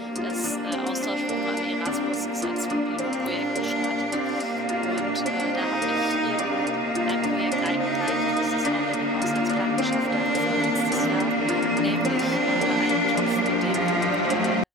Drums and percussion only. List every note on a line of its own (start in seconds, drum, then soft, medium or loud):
0.16 closed hi-hat medium
0.30 closed hi-hat soft
0.44 closed hi-hat soft
0.72 closed hi-hat medium
0.87 closed hi-hat soft
1.29 closed hi-hat medium
1.57 closed hi-hat soft
1.85 closed hi-hat medium
2.14 closed hi-hat soft
2.42 closed hi-hat medium
2.56 closed hi-hat soft
2.70 closed hi-hat soft
2.99 closed hi-hat medium
3.13 closed hi-hat soft
3.56 closed hi-hat medium
3.84 closed hi-hat soft
4.12 closed hi-hat medium
4.40 closed hi-hat soft
4.69 closed hi-hat medium
4.83 closed hi-hat soft
4.98 closed hi-hat soft
5.26 closed hi-hat medium
5.40 closed hi-hat soft
5.82 closed hi-hat medium
6.11 closed hi-hat soft
6.39 closed hi-hat medium
6.67 closed hi-hat soft
6.95 closed hi-hat medium
7.09 closed hi-hat soft
7.24 closed hi-hat soft
7.52 closed hi-hat medium
7.66 closed hi-hat soft
8.08 closed hi-hat medium
8.37 closed hi-hat soft
8.65 closed hi-hat medium
8.93 closed hi-hat soft
9.22 closed hi-hat medium
9.36 closed hi-hat soft
9.49 closed hi-hat soft
9.78 closed hi-hat medium
9.93 closed hi-hat soft
10.35 closed hi-hat medium
10.49 mid tom medium
10.64 closed hi-hat soft
10.92 closed hi-hat medium
11.20 closed hi-hat soft
11.49 closed hi-hat medium
11.62 closed hi-hat soft
11.77 closed hi-hat soft
12.05 closed hi-hat medium
12.19 closed hi-hat soft
12.47 mid tom medium
12.61 closed hi-hat medium
12.89 closed hi-hat soft
13.17 closed hi-hat medium
13.46 closed hi-hat soft
13.74 closed hi-hat medium
13.88 closed hi-hat soft
14.02 closed hi-hat soft
14.30 closed hi-hat medium
14.44 closed hi-hat soft